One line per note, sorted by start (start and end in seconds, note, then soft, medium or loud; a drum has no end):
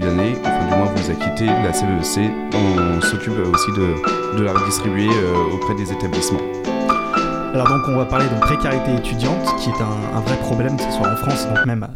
0.00 0.43 A3 medium
0.00 0.45 D4 medium
0.00 0.46 F#4 medium
0.00 0.17 D5 medium
0.00 0.46 D5 medium
0.09 shaker soft
0.18 0.40 C2 medium
0.18 0.45 D5 medium
0.34 shaker soft
0.43 1.08 D2 medium
0.43 1.47 D3 medium
0.43 1.47 F#3 medium
0.43 1.47 A3 medium
0.43 1.48 D4 medium
0.43 1.49 F#4 medium
0.43 1.48 D5 medium
0.43 0.69 F#5 loud
0.43 kick loud
0.43 shaker medium
0.61 shaker soft
0.70 1.19 D5 medium
0.70 shaker medium
0.85 shaker medium
0.96 snare loud
0.96 shaker medium
1.13 shaker soft
1.21 1.43 D2 loud
1.21 1.48 E5 medium
1.21 shaker soft
1.37 shaker medium
1.47 1.74 D3 medium
1.47 1.74 F#3 medium
1.47 1.74 A3 medium
1.47 1.74 D4 medium
1.47 1.73 F#4 medium
1.47 1.72 D5 medium
1.47 2.21 F#5 medium
1.74 1.98 A3 soft
1.74 1.99 D4 soft
1.74 1.99 F#4 medium
1.74 2.00 D5 medium
1.99 2.25 A3 medium
1.99 2.26 D4 medium
1.99 2.26 F#4 medium
1.99 2.25 D5 medium
2.26 2.53 A3 soft
2.26 2.52 D4 soft
2.26 2.52 F#4 soft
2.26 2.51 D5 medium
2.52 2.94 G1 loud
2.52 2.77 G2 medium
2.52 2.78 D3 medium
2.52 2.78 G3 medium
2.52 2.78 D4 medium
2.52 2.77 F#4 medium
2.52 2.77 B4 medium
2.52 kick loud
2.52 crash medium
2.68 shaker medium
2.77 3.01 G3 soft
2.77 3.02 D4 soft
2.77 3.04 F#4 medium
2.77 3.03 B4 medium
2.77 3.04 E6 medium
2.77 kick medium
2.93 shaker medium
3.02 3.25 D2 medium
3.02 3.29 G3 medium
3.02 3.29 D4 medium
3.02 3.29 F#4 medium
3.02 3.28 B4 medium
3.02 3.56 F#6 medium
3.02 snare loud
3.02 shaker medium
3.20 shaker soft
3.29 3.71 G1 medium
3.29 3.83 G3 soft
3.29 3.81 D4 soft
3.29 3.81 F#4 medium
3.29 3.79 B4 medium
3.29 shaker soft
3.44 shaker medium
3.54 4.07 D6 loud
3.54 kick loud
3.54 shaker medium
3.71 shaker soft
3.80 4.02 F#1 medium
3.80 4.06 G3 soft
3.80 4.06 D4 soft
3.80 4.07 F#4 medium
3.80 4.06 B4 medium
3.80 shaker medium
3.96 shaker medium
4.04 4.28 A1 medium
4.04 4.58 G3 medium
4.04 4.58 D4 medium
4.04 4.58 E6 medium
4.04 snare loud
4.04 shaker medium
4.08 4.58 F#4 medium
4.08 4.59 B4 medium
4.22 snare soft
4.22 shaker medium
4.32 4.54 G1 medium
4.32 shaker soft
4.48 shaker medium
4.55 5.01 G1 loud
4.55 4.84 G2 medium
4.55 4.84 D3 medium
4.55 4.84 G3 medium
4.55 5.10 D6 medium
4.55 kick loud
4.55 shaker medium
4.59 4.83 D4 medium
4.59 4.83 F#4 medium
4.59 4.82 B4 medium
4.74 shaker soft
4.83 5.07 G3 soft
4.83 5.08 D4 soft
4.83 5.08 F#4 soft
4.83 5.09 B4 medium
4.83 kick medium
4.99 shaker medium
5.08 5.38 D2 loud
5.08 5.35 G3 medium
5.08 5.35 D4 medium
5.08 5.35 F#4 medium
5.08 5.34 B4 medium
5.08 5.36 C6 medium
5.08 snare loud
5.08 shaker medium
5.26 shaker soft
5.35 5.89 B1 medium
5.35 5.89 G3 soft
5.35 5.88 D4 medium
5.35 5.87 F#4 medium
5.35 5.86 B4 medium
5.35 5.60 B5 medium
5.35 shaker soft
5.51 shaker medium
5.61 6.35 B5 medium
5.61 kick medium
5.61 shaker medium
5.77 shaker medium
5.87 6.09 G1 medium
5.87 6.11 G3 soft
5.87 6.12 D4 soft
5.87 6.13 F#4 medium
5.87 6.13 B4 medium
5.87 shaker medium
6.03 shaker medium
6.13 6.35 F#1 medium
6.13 6.65 G3 medium
6.13 6.65 D4 medium
6.13 6.65 F#4 medium
6.13 6.66 B4 medium
6.13 snare loud
6.13 shaker medium
6.29 shaker medium
6.39 6.60 G1 medium
6.39 kick loud
6.54 shaker medium
6.64 7.07 A1 loud
6.64 6.91 A3 medium
6.64 6.91 C4 medium
6.64 6.91 E4 medium
6.64 6.90 G4 loud
6.64 kick loud
6.64 shaker medium
6.80 shaker medium
6.89 7.16 G4 medium
6.89 7.17 D6 medium
6.89 kick loud
6.89 shaker medium
6.93 7.16 E4 soft
7.05 shaker soft
7.13 7.38 E2 loud
7.13 7.42 A3 medium
7.13 7.42 C4 medium
7.13 7.42 E4 medium
7.13 7.68 E6 loud
7.13 snare loud
7.13 shaker medium
7.18 7.41 G4 medium
7.32 shaker soft
7.42 7.85 A1 medium
7.42 7.95 C4 medium
7.42 7.94 E4 soft
7.42 7.92 G4 medium
7.58 shaker medium
7.65 8.15 D6 loud
7.65 kick loud
7.65 shaker medium
7.83 shaker medium
7.93 8.15 G1 medium
7.93 8.18 C4 soft
7.93 8.19 E4 soft
7.93 8.19 G4 medium
8.09 shaker medium
8.15 8.71 A3 medium
8.15 8.71 C4 medium
8.15 8.22 E6 medium
8.15 snare loud
8.19 8.41 B1 medium
8.19 8.72 E4 medium
8.19 8.72 G4 medium
8.19 shaker medium
8.36 shaker medium
8.42 8.67 A1 medium
8.42 9.50 D6 loud
8.61 shaker medium
8.71 9.14 A1 loud
8.71 8.97 A3 medium
8.71 8.97 C4 medium
8.71 8.98 E4 medium
8.71 8.96 G4 medium
8.71 kick loud
8.71 shaker medium
8.88 shaker soft
8.97 9.22 C4 soft
8.97 9.23 E4 soft
8.97 9.23 G4 medium
8.97 kick loud
9.13 shaker medium
9.22 9.44 E2 medium
9.22 9.49 A3 medium
9.22 9.49 C4 medium
9.22 9.49 E4 medium
9.22 9.47 G4 medium
9.22 snare loud
9.22 shaker medium
9.40 shaker soft
9.47 9.91 C2 medium
9.47 10.02 E4 soft
9.47 10.02 G4 medium
9.47 9.71 C6 medium
9.47 kick medium
9.47 shaker soft
9.51 10.04 C4 soft
9.64 shaker medium
9.72 10.47 C6 medium
9.72 kick medium
9.72 shaker medium
9.91 shaker medium
10.01 10.22 A1 medium
10.01 10.26 C4 soft
10.01 10.27 E4 medium
10.01 10.27 G4 medium
10.01 shaker medium
10.17 shaker medium
10.26 10.53 G1 medium
10.26 10.78 A3 medium
10.26 10.78 C4 medium
10.26 10.79 E4 medium
10.26 10.79 G4 medium
10.26 snare loud
10.26 shaker medium
10.43 shaker medium
10.53 10.74 B1 medium
10.53 kick medium
10.53 shaker soft
10.68 shaker medium
10.78 11.21 C2 loud
10.78 11.04 C3 medium
10.78 11.04 A3 medium
10.78 11.04 C4 medium
10.78 11.04 E4 medium
10.78 11.02 G4 medium
10.78 kick loud
10.78 shaker medium
10.94 shaker soft
11.03 11.29 C4 soft
11.03 11.29 E4 soft
11.03 11.29 G4 medium
11.03 11.57 E6 loud
11.03 kick medium
11.03 shaker medium
11.19 shaker medium
11.29 11.51 G1 medium
11.29 11.55 A3 medium
11.29 11.55 C4 medium
11.29 11.55 E4 medium
11.29 11.53 G4 medium
11.29 snare loud
11.29 shaker medium
11.45 shaker soft
11.54 11.64 B1 medium
11.54 11.64 C4 soft
11.54 11.64 E4 medium
11.54 11.64 G4 medium
11.54 11.64 F#6 loud
11.54 shaker soft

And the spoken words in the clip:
d'année, enfin du moins vous acquittez, la CVEC, on s'occupe aussi de, la redistribuer auprès des établissements. Alors donc on va parler donc précarité étudiante qui est un, vrai problème que ce soit en France et donc même